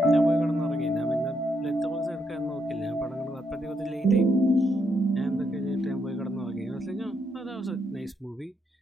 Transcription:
fm electric piano
0.03 E3 A#3 D4 E5
4.04 G3 A3
4.11 B3 C4
4.19 E4

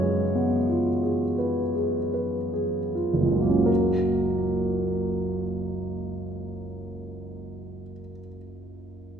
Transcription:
grand piano
Already playing: F#2 C#3 G#3 F4 G#4 B4 C#5
0.03 G#3
0.35 B3
0.70 F4
1.03 G#4
1.38 B4
1.75 G#4
2.14 B4
2.53 G#4
2.95 F4
3.13 F#1
3.22 C#2
3.31 F#3 G#3
3.41 A#3
3.49 C#4
3.58 F#4
3.66 A#4

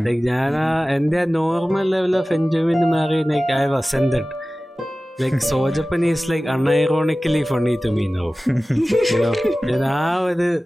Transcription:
steel-string acoustic guitar
Already playing: G3 F5
0.46 D3
1.08 G3
1.50 D5
1.69 D3 C5
2.12 D5
2.31 D4
2.74 F5
2.93 D3
3.34 F5
3.55 D4
3.96 D5
4.16 D3
4.78 F#4 C5
5.41 D3 D5
6.04 E3
6.44 F#3
6.66 G2 B4
7.26 G3 D5
7.89 D3 C#5
8.51 G3
8.91 B4
9.11 G2 D5
9.59 C5
9.72 G3 D5

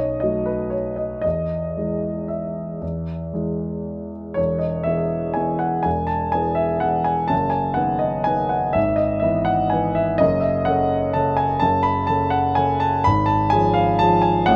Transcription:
grand piano
Already playing: B1 C#5 D#5
0.20 F#3 A3 F#4 D#5
0.46 B4
0.70 C#5
0.96 D#5
1.22 E2 D#5
1.77 E3 G#3 G#4
2.28 E5
2.81 E2
3.33 E3 G#3 G#4
4.34 E1 E2 C#5
4.59 D#5
4.84 E3 B3 G#4 E5
5.34 E3 B3 G#4 G#5
5.59 F#5
5.83 E1 E2 G#5
6.07 A5
6.32 E3 B3 G#4 G#5
6.55 E5
6.80 E3 B3 G#4 F#5
7.04 G#5
7.28 F#1 F#2 A5
7.50 G#5
7.74 D#3 B3 B4 F#5
7.99 D#5
8.24 D#3 B3 B4 G#5
8.49 F#5
8.73 G#1 G#2 E5
8.96 D#5
9.20 E3 B3 B4 E5
9.45 F#5
9.70 E3 B3 B4 G#5
9.95 E5
10.18 F#1 F#2 D#5
10.40 E5
10.65 C#3 C#4 A4 F#5
11.13 C#3 C#4 A4 A5
11.37 G#5
11.60 F#1 F#2 A5
11.83 B5
12.07 C#3 C#4 A4 A5
12.30 F#5
12.55 C#3 C#4 A4 G#5
12.80 A5
13.04 G#1 G#2 B5
13.26 A5
13.50 F3 C#4 G#4 G#5
13.74 F5
13.99 F3 C#4 G#4 A5
14.22 G#5
14.46 A1 A2 F#5

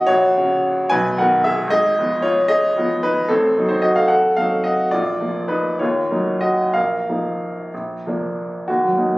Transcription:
upright piano
Already playing: D#3 B3 D#4 F#4 B4 D#5 F#5
0.07 A#1 F#4 C#5
0.38 C#3 C#4 F#4
0.90 B1 B4 G#5
1.18 D#3 B3 F#4 A#4 F#5
1.44 G#4 E5
1.67 G#1 D#5
1.71 G#4
1.99 F3 B3 F4
2.22 F4 C#5
2.48 G#4 D#5
2.78 F3 B3 F4
3.03 D#4 B4
3.29 A1 C4 A4
3.58 F#3 C4 D#4
3.69 D#4 C5
3.82 F#4 D#5
3.96 A4 F5
4.08 A4 F#5
4.37 F#3 C4 D#4 A4 F5
4.64 F#4 D#5
4.91 A#1 F4 D5
5.21 F3 A#3 F4
5.48 D#4 B4
5.79 D#2 F4 C#5
6.11 F#3 A#3 D#4
6.41 F#4 D#5
6.74 A#1 A#4 F5
7.09 F3 A#3 D#4
7.74 A#1
8.07 F3 A#3 D4
8.68 D#2 F#4
8.84 F#3
8.97 A#3 D#4
9.12 A#2

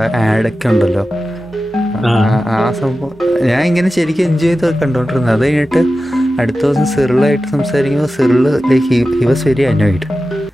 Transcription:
balafon
0.07 F3
0.27 G4
0.69 F4 C5
1.11 F3
1.53 G#4
1.74 G#3
2.16 G#3
2.57 F3 G#4
2.78 G4
3.20 F4 C5
3.62 F3
4.04 D#4
4.25 D#3
4.67 D#3
5.08 F3
5.30 G4
5.71 C4 F4
6.13 C4
6.55 A#4
6.76 G#3
7.18 G#3
7.59 F3
7.80 G4
8.21 C4 F4
8.64 C4
9.06 F4
9.26 D#3
9.68 D#3
10.10 F3
10.31 G4

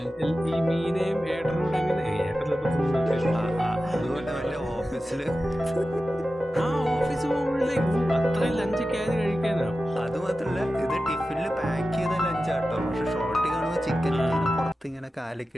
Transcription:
grand piano
Already playing: B1 F#4 B4 C5 D#5
0.05 B4
0.22 E2 B4
0.37 G4
0.52 E5
0.67 B4
0.84 G4
1.00 B4
1.14 C5
1.30 B4
1.45 D#2 B4
1.60 A4
1.74 F#5
1.90 B4
2.05 A4
2.19 B4
2.35 C5
2.52 B4
2.65 E2 B4
2.79 G4
2.94 E5
3.10 B4
3.25 A1 C5
3.43 F#4
3.59 F#5
3.76 C5
3.93 B1 B4
4.10 F#4
4.27 D#5
4.44 B4
4.62 F#4
4.78 B4
4.94 C5
5.11 B4
5.28 E2 B4
5.44 G4
5.59 E5
5.77 B4
5.93 G4
6.08 B4
6.24 C5
6.40 B4
6.56 D#2 B4
6.72 A4
6.86 F#5
7.01 B4
7.17 A4
7.30 B4
7.46 C5
7.61 B4
7.77 E2 B4
7.94 G4
8.10 E5
8.24 B4
8.40 B1 B4
8.56 A4
8.73 D#5
8.91 B4
9.08 E2 B4
9.25 G4
9.43 E5
9.60 B4
9.79 G4
9.95 B4
10.13 C5
10.29 B4
10.46 C2
10.60 G4
10.74 E5
10.90 C6
11.06 E6
11.20 G5
11.35 E5
11.50 C5
11.64 A1
11.79 F#4
11.92 E5
12.06 C6
12.19 E6
12.34 F#5
12.49 E5
12.62 C5
12.77 B1
12.93 A4
13.07 D#5
13.20 B5
13.35 D#6
13.50 A5
13.62 D#5
13.76 B4
13.89 E2
14.04 G4
14.18 E5
14.32 B5
14.46 E6
14.58 G5

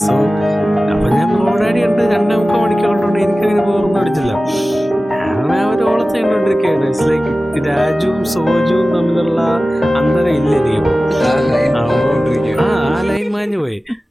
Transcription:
upright piano
Already playing: G#2 D#3 G#3 D#4 G#4 D#5 F5 G#5
0.08 D#5 F5
0.19 D#4
0.25 D#3
0.41 D#5
0.59 G#4
0.64 G#3
0.76 D#5 F5
0.88 D#4
0.94 D#3
1.11 A#2 G#5
1.29 G#4
1.33 G#3
1.46 D5 F5
1.57 D4
1.64 F3
1.82 D5
1.98 G#4
2.03 G#3
2.14 D5 F5
2.26 D4
2.32 F3
2.49 F3 G#5
2.67 G#4
2.73 G#3
2.84 D5 F5
2.98 D4
3.03 F3
3.21 D5
3.40 G#4
3.45 G#3
3.58 D5 F5
3.71 D4
3.77 F3
3.95 C3 G5
4.14 G4
4.23 G3
4.33 D#5 A#5
4.47 D#4
4.53 G3
4.72 D#5
4.91 G4
4.96 G3
5.11 D#5 A#5
5.24 D#4
5.30 G3
5.49 C4 G5
5.68 G4
5.74 G3
5.86 D5 D#5 A#5
5.99 D#4
6.06 G3
6.24 C5 D#5
6.43 G4
6.51 G3
6.64 D#5 A#5
6.75 D#4
6.83 G3
6.99 D#2 A#4
7.26 G3
7.53 D#4
7.77 G3 D#5
8.02 A#2
8.26 G3
8.47 A#2 C5
8.70 G3
8.91 D#4
9.14 G3
9.37 A#2
9.47 A#4
9.59 G3
9.82 D#2 C5
10.07 G3
10.30 D#4
10.46 G#4
10.52 G3 G4
10.77 D#3
10.85 A#4
11.00 G3
11.15 D5
11.21 D#2 C5
11.45 D#3
11.53 D5
11.68 D#4
11.90 G3 C5
12.13 D#3
12.36 G3
12.58 D#2 A#4
12.84 G3
13.09 D#4

